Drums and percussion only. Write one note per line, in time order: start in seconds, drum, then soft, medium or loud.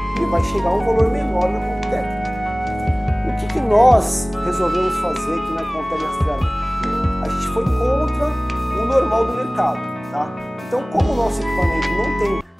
0.16 finger snap loud
0.16 closed hi-hat medium
0.37 kick medium
0.58 closed hi-hat medium
0.99 kick loud
0.99 closed hi-hat medium
1.41 closed hi-hat medium
1.83 finger snap loud
1.83 closed hi-hat medium
2.25 closed hi-hat medium
2.67 closed hi-hat medium
2.87 kick medium
3.08 kick medium
3.49 finger snap loud
3.49 closed hi-hat medium
3.91 kick loud
3.91 closed hi-hat medium
4.33 closed hi-hat medium
4.74 closed hi-hat medium
5.16 finger snap loud
5.16 closed hi-hat medium
5.58 closed hi-hat medium
6.00 closed hi-hat medium
6.21 kick medium
6.41 kick medium
6.83 finger snap loud
6.83 closed hi-hat medium
7.04 kick medium
7.25 closed hi-hat medium
7.66 kick loud
7.66 closed hi-hat medium
8.08 closed hi-hat medium
8.50 finger snap loud
8.50 closed hi-hat medium
8.92 closed hi-hat medium
11.00 kick loud
11.00 closed hi-hat medium
11.00 crash loud
11.21 closed hi-hat soft
11.41 closed hi-hat medium
11.62 kick medium
11.62 closed hi-hat medium
11.83 clap loud
11.83 closed hi-hat medium
12.04 closed hi-hat medium
12.25 closed hi-hat medium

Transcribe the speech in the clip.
E vai chegar um valor menor na mão do técnico. O que, que nós resolvemos fazer aqui na Contele Rastreamento? A gente foi contra o normal do mercado. Tá? Então, como o nosso equipamento não tem